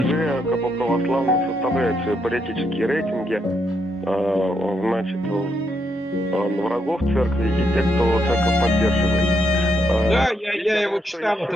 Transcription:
<<
  \new Staff \with { instrumentName = "Violin" } { \time 4/4 \key des \major \tempo 4 = 71 r1 | r1 | r8 aes'4 f''8 ees''2 | }
  \new Staff \with { instrumentName = "Viola" } { \time 4/4 \key des \major r1 | r1 | des'1 | }
  \new Staff \with { instrumentName = "Cello" } { \time 4/4 \key des \major c'8 bes8 des'4 c'8 bes8 aes4 | ges4 ges4 ees'8 des'4. | f1 | }
  \new Staff \with { instrumentName = "Felt piano" } { \time 4/4 \key des \major r8 bes'4 ges''8 f''4. ees''8 | des''2. r4 | r1 | }
  \new Staff \with { instrumentName = "Felt piano" } { \clef bass \time 4/4 \key des \major bes,,4 <f des' bes'>4 f,4 <f des' bes'>4 | ges,4 <ges des' bes'>4 des4 <ges des' bes'>4 | \tuplet 3/2 { des,8 f8 ges8 f8 des''8 f8 aes,8 f8 ges8 f8 des''8 f8 } | }
  \new Staff \with { instrumentName = "Sub bass" } { \clef bass \time 4/4 \key des \major r1 | r1 | des,1 | }
>>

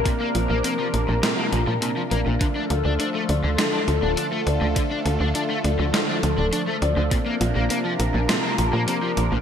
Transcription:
<<
  \new Staff \with { instrumentName = "Synth arpeggio sound" } { \time 4/4 \key d \minor \tempo 4 = 102 c'8 f'8 c'16 r16 bes'8 c'8 f'8 c'16 r16 bes'16 r16 | d'8 a'8 d'8 d''8 d'8 a'8 d'16 r16 d''8 | d'8 a'8 d'16 r16 d''8 d'8 a'8 d'16 r16 d''16 r16 | c'8 f'8 c'8 bes'8 c'8 f'8 c'16 r16 bes'8 | }
  \new Staff \with { instrumentName = "Analog synth pad" } { \time 4/4 \key d \minor << { <c bes d' bes'>1 | <d a f' a'>1~ | <d a f' a'>1 | <c bes d' bes'>1 | } \\ { f1 | f1~ | f1~ | f1 | } >> }
  \new Staff \with { instrumentName = "Overdriven electric guitar" } { \time 4/4 \key d \minor bes,16 bes16 r16 bes16 bes16 f16 r16 bes,16 bes,16 bes16 bes,16 f16 bes,16 f16 bes16 bes,16 | d16 d'16 r16 d'16 d'16 a16 r16 d16 d16 d'16 r16 d'16 d'16 a16 r16 d16 | d16 d'16 r16 d'16 d'16 a16 r16 d16 d16 d'16 r16 d'16 d'16 a16 r16 d16 | bes,16 bes16 r16 bes16 bes16 f16 r16 bes,16 bes,16 bes16 r16 bes16 bes16 f16 r16 bes,16 | }
  \new Staff \with { instrumentName = "Analog synth bass" } { \clef bass \time 4/4 \key d \minor r8 bes,,16 bes,,16 r8 bes,,16 bes,,16 r8 bes,,16 bes,16 r8 bes,,16 bes,,16 | r8 d,16 d,16 r8 d,16 d,16 r8 d,16 d,,16 r8 d,16 d,16 | r8 d,16 d,16 r8 d,16 d,16 r8 d,16 d,,16 r8 d,16 d,16 | r8 bes,,16 bes,,16 r8 bes,,16 bes,,16 r8 bes,,16 bes,16 r8 bes,,16 bes,,16 | }
  \new DrumStaff \with { instrumentName = "Drums" } \drummode { \time 4/4 <hh bd>8 hh8 hh8 hh8 <hh sn>8 hh8 hh8 hh8 | <hh bd>8 hh8 hh8 hh8 <hh sn>8 hh8 hh8 hh8 | <hh bd>8 hh8 hh8 hh8 <hh sn>8 hh8 hh8 hh8 | <hh bd>8 hh8 hh8 hh8 <hh sn>8 hh8 hh8 hh8 | }
>>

